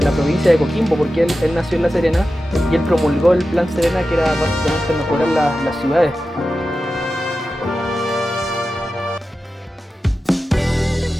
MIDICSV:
0, 0, Header, 1, 7, 480
1, 0, Start_track
1, 0, Tempo, 846262
1, 12, Time_signature, 6, 3, 24, 8
1, 5206, End_track
2, 0, Start_track
2, 0, Title_t, "String section"
2, 0, Program_c, 0, 48
2, 13, Note_on_c, 0, 75, 74
2, 14, Note_on_c, 0, 79, 67
2, 14, Note_on_c, 0, 82, 68
2, 15, Note_on_c, 0, 87, 76
2, 2871, Note_off_c, 0, 75, 0
2, 2871, Note_off_c, 0, 79, 0
2, 2871, Note_off_c, 0, 82, 0
2, 2872, Note_off_c, 0, 87, 0
2, 5206, End_track
3, 0, Start_track
3, 0, Title_t, "Horn section"
3, 0, Program_c, 1, 61
3, 2183, Note_on_c, 1, 70, 127
3, 2184, Note_on_c, 1, 67, 99
3, 2186, Note_on_c, 1, 63, 84
3, 2876, Note_off_c, 1, 67, 0
3, 2876, Note_off_c, 1, 70, 0
3, 2877, Note_off_c, 1, 63, 0
3, 2901, Note_on_c, 1, 70, 111
3, 2905, Note_on_c, 1, 65, 82
3, 2906, Note_on_c, 1, 62, 78
3, 3355, Note_off_c, 1, 70, 0
3, 3597, Note_off_c, 1, 62, 0
3, 3597, Note_off_c, 1, 65, 0
3, 3627, Note_on_c, 1, 65, 78
3, 3628, Note_on_c, 1, 72, 118
3, 3629, Note_on_c, 1, 66, 82
3, 4318, Note_off_c, 1, 65, 0
3, 4319, Note_off_c, 1, 66, 0
3, 4319, Note_off_c, 1, 72, 0
3, 4346, Note_on_c, 1, 74, 123
3, 4348, Note_on_c, 1, 65, 84
3, 4348, Note_on_c, 1, 70, 93
3, 5039, Note_off_c, 1, 65, 0
3, 5039, Note_off_c, 1, 70, 0
3, 5061, Note_off_c, 1, 74, 0
3, 5065, Note_on_c, 1, 65, 76
3, 5066, Note_on_c, 1, 70, 73
3, 5068, Note_on_c, 1, 74, 110
3, 5206, Note_off_c, 1, 65, 0
3, 5206, Note_off_c, 1, 70, 0
3, 5206, Note_off_c, 1, 74, 0
3, 5206, End_track
4, 0, Start_track
4, 0, Title_t, "Grand piano"
4, 0, Program_c, 2, 0
4, 0, Control_c, 2, 64, 127
4, 0, Note_on_c, 2, 55, 76
4, 4, Note_on_c, 2, 58, 66
4, 10, Note_on_c, 2, 51, 73
4, 12, Note_on_c, 2, 63, 70
4, 20, Control_c, 2, 64, 0
4, 21, Note_on_c, 2, 67, 73
4, 28, Note_on_c, 2, 70, 82
4, 121, Control_c, 2, 64, 127
4, 708, Note_off_c, 2, 51, 0
4, 1420, Note_off_c, 2, 55, 0
4, 1426, Note_off_c, 2, 58, 0
4, 1429, Note_off_c, 2, 63, 0
4, 1432, Note_on_c, 2, 55, 85
4, 1434, Note_off_c, 2, 67, 0
4, 1437, Note_off_c, 2, 70, 0
4, 1440, Note_on_c, 2, 58, 75
4, 1447, Note_on_c, 2, 51, 84
4, 1447, Note_on_c, 2, 63, 79
4, 1456, Note_on_c, 2, 65, 60
4, 1462, Note_on_c, 2, 70, 83
4, 1491, Note_off_c, 2, 65, 0
4, 1491, Note_on_c, 2, 67, 75
4, 2147, Note_off_c, 2, 51, 0
4, 2391, Note_off_c, 2, 63, 0
4, 2398, Note_off_c, 2, 70, 0
4, 2409, Note_on_c, 2, 70, 69
4, 2413, Note_off_c, 2, 67, 0
4, 2413, Note_on_c, 2, 61, 56
4, 2525, Note_off_c, 2, 70, 0
4, 2527, Note_off_c, 2, 61, 0
4, 2530, Note_on_c, 2, 72, 69
4, 2532, Note_on_c, 2, 63, 59
4, 2645, Note_off_c, 2, 72, 0
4, 2646, Note_off_c, 2, 63, 0
4, 2648, Note_on_c, 2, 77, 66
4, 2764, Note_off_c, 2, 77, 0
4, 2767, Note_on_c, 2, 75, 60
4, 2770, Note_on_c, 2, 67, 53
4, 2860, Note_off_c, 2, 55, 0
4, 2864, Note_off_c, 2, 58, 0
4, 2879, Note_on_c, 2, 58, 73
4, 2883, Note_on_c, 2, 62, 63
4, 2888, Note_on_c, 2, 46, 64
4, 2888, Note_on_c, 2, 65, 59
4, 2891, Note_on_c, 2, 81, 59
4, 2896, Note_on_c, 2, 70, 70
4, 2899, Control_c, 2, 64, 0
4, 2986, Control_c, 2, 64, 127
4, 2998, Note_off_c, 2, 75, 0
4, 3000, Note_off_c, 2, 67, 0
4, 3588, Note_off_c, 2, 46, 0
4, 3599, Note_off_c, 2, 62, 0
4, 3604, Note_on_c, 2, 60, 62
4, 3606, Note_off_c, 2, 58, 0
4, 3608, Note_on_c, 2, 62, 59
4, 3611, Note_off_c, 2, 65, 0
4, 3611, Note_off_c, 2, 70, 0
4, 3612, Note_on_c, 2, 77, 60
4, 3613, Note_off_c, 2, 81, 0
4, 3613, Note_on_c, 2, 50, 56
4, 3616, Note_on_c, 2, 54, 55
4, 3619, Note_on_c, 2, 70, 70
4, 3621, Control_c, 2, 64, 0
4, 3729, Control_c, 2, 64, 127
4, 4311, Note_off_c, 2, 50, 0
4, 4320, Note_off_c, 2, 62, 0
4, 4320, Note_on_c, 2, 58, 66
4, 4329, Note_off_c, 2, 60, 0
4, 4329, Note_on_c, 2, 62, 70
4, 4334, Note_off_c, 2, 77, 0
4, 4336, Note_off_c, 2, 54, 0
4, 4336, Note_on_c, 2, 43, 64
4, 4337, Note_off_c, 2, 70, 0
4, 4338, Note_on_c, 2, 65, 64
4, 4340, Control_c, 2, 64, 0
4, 4345, Note_on_c, 2, 67, 63
4, 4354, Note_on_c, 2, 70, 74
4, 4454, Control_c, 2, 64, 127
4, 5033, Note_off_c, 2, 43, 0
4, 5206, Note_off_c, 2, 58, 0
4, 5206, Note_off_c, 2, 62, 0
4, 5206, Note_off_c, 2, 65, 0
4, 5206, Note_off_c, 2, 67, 0
4, 5206, Note_off_c, 2, 70, 0
4, 5206, End_track
5, 0, Start_track
5, 0, Title_t, "Tonewheel organ"
5, 0, Program_c, 3, 16
5, 12, Note_on_c, 3, 55, 54
5, 14, Note_on_c, 3, 58, 58
5, 18, Note_on_c, 3, 63, 63
5, 709, Note_off_c, 3, 55, 0
5, 710, Note_off_c, 3, 58, 0
5, 712, Note_off_c, 3, 63, 0
5, 973, Note_on_c, 3, 55, 56
5, 976, Note_on_c, 3, 63, 61
5, 977, Note_on_c, 3, 58, 50
5, 1190, Note_off_c, 3, 55, 0
5, 1191, Note_off_c, 3, 63, 0
5, 1192, Note_off_c, 3, 58, 0
5, 1449, Note_on_c, 3, 55, 59
5, 1451, Note_on_c, 3, 58, 57
5, 1455, Note_on_c, 3, 63, 68
5, 2148, Note_off_c, 3, 55, 0
5, 2149, Note_off_c, 3, 58, 0
5, 2151, Note_off_c, 3, 63, 0
5, 2407, Note_on_c, 3, 55, 53
5, 2411, Note_on_c, 3, 58, 48
5, 2413, Note_on_c, 3, 63, 55
5, 2627, Note_off_c, 3, 55, 0
5, 2629, Note_off_c, 3, 58, 0
5, 2630, Note_off_c, 3, 63, 0
5, 2886, Note_on_c, 3, 86, 86
5, 2887, Note_on_c, 3, 77, 73
5, 2887, Note_on_c, 3, 81, 67
5, 2889, Note_on_c, 3, 70, 78
5, 3603, Note_off_c, 3, 77, 0
5, 3603, Note_off_c, 3, 81, 0
5, 3604, Note_off_c, 3, 70, 0
5, 3613, Note_on_c, 3, 82, 65
5, 3614, Note_on_c, 3, 72, 67
5, 3614, Note_on_c, 3, 77, 61
5, 4326, Note_off_c, 3, 77, 0
5, 4327, Note_off_c, 3, 72, 0
5, 4327, Note_off_c, 3, 82, 0
5, 4331, Note_on_c, 3, 79, 68
5, 4332, Note_on_c, 3, 77, 69
5, 4335, Note_on_c, 3, 70, 77
5, 5206, Note_off_c, 3, 70, 0
5, 5206, Note_off_c, 3, 77, 0
5, 5206, Note_off_c, 3, 79, 0
5, 5206, Note_off_c, 3, 86, 0
5, 5206, End_track
6, 0, Start_track
6, 0, Title_t, "Fingered electric bass"
6, 0, Program_c, 4, 33
6, 10, Note_on_c, 4, 39, 98
6, 708, Note_off_c, 4, 39, 0
6, 731, Note_on_c, 4, 34, 106
6, 1189, Note_off_c, 4, 34, 0
6, 1210, Note_on_c, 4, 37, 91
6, 1432, Note_off_c, 4, 37, 0
6, 1450, Note_on_c, 4, 39, 101
6, 2149, Note_off_c, 4, 39, 0
6, 2166, Note_on_c, 4, 34, 109
6, 2627, Note_off_c, 4, 34, 0
6, 2650, Note_on_c, 4, 32, 88
6, 2872, Note_off_c, 4, 32, 0
6, 5206, End_track
7, 0, Start_track
7, 0, Title_t, "Drums"
7, 8, Note_on_c, 9, 49, 90
7, 8, Note_on_c, 9, 51, 68
7, 11, Note_on_c, 9, 36, 108
7, 14, Note_on_c, 9, 54, 55
7, 64, Note_off_c, 9, 49, 0
7, 65, Note_off_c, 9, 51, 0
7, 68, Note_off_c, 9, 36, 0
7, 71, Note_off_c, 9, 54, 0
7, 247, Note_on_c, 9, 51, 43
7, 251, Note_on_c, 9, 54, 67
7, 304, Note_off_c, 9, 51, 0
7, 307, Note_off_c, 9, 54, 0
7, 490, Note_on_c, 9, 51, 51
7, 547, Note_off_c, 9, 51, 0
7, 730, Note_on_c, 9, 54, 93
7, 732, Note_on_c, 9, 51, 68
7, 737, Note_on_c, 9, 38, 119
7, 786, Note_off_c, 9, 54, 0
7, 789, Note_off_c, 9, 51, 0
7, 794, Note_off_c, 9, 38, 0
7, 972, Note_on_c, 9, 51, 38
7, 1028, Note_off_c, 9, 51, 0
7, 1210, Note_on_c, 9, 36, 96
7, 1211, Note_on_c, 9, 54, 50
7, 1212, Note_on_c, 9, 51, 64
7, 1267, Note_off_c, 9, 36, 0
7, 1267, Note_off_c, 9, 54, 0
7, 1269, Note_off_c, 9, 51, 0
7, 1448, Note_on_c, 9, 51, 66
7, 1449, Note_on_c, 9, 36, 104
7, 1452, Note_on_c, 9, 54, 57
7, 1505, Note_off_c, 9, 51, 0
7, 1506, Note_off_c, 9, 36, 0
7, 1509, Note_off_c, 9, 54, 0
7, 1688, Note_on_c, 9, 54, 62
7, 1689, Note_on_c, 9, 51, 51
7, 1745, Note_off_c, 9, 51, 0
7, 1745, Note_off_c, 9, 54, 0
7, 1931, Note_on_c, 9, 51, 59
7, 1988, Note_off_c, 9, 51, 0
7, 2166, Note_on_c, 9, 54, 101
7, 2173, Note_on_c, 9, 51, 71
7, 2177, Note_on_c, 9, 38, 65
7, 2223, Note_off_c, 9, 54, 0
7, 2230, Note_off_c, 9, 51, 0
7, 2234, Note_off_c, 9, 38, 0
7, 2414, Note_on_c, 9, 51, 41
7, 2418, Note_on_c, 9, 38, 78
7, 2471, Note_off_c, 9, 51, 0
7, 2475, Note_off_c, 9, 38, 0
7, 2531, Note_on_c, 9, 45, 91
7, 2588, Note_off_c, 9, 45, 0
7, 2653, Note_on_c, 9, 51, 62
7, 2653, Note_on_c, 9, 54, 47
7, 2655, Note_on_c, 9, 38, 95
7, 2710, Note_off_c, 9, 51, 0
7, 2710, Note_off_c, 9, 54, 0
7, 2712, Note_off_c, 9, 38, 0
7, 5206, End_track
0, 0, End_of_file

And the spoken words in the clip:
la provincia de Coquimbo, porque él, nació en La Serena y él promulgó el Plan Serena que era básicamente mejorar las ciudades.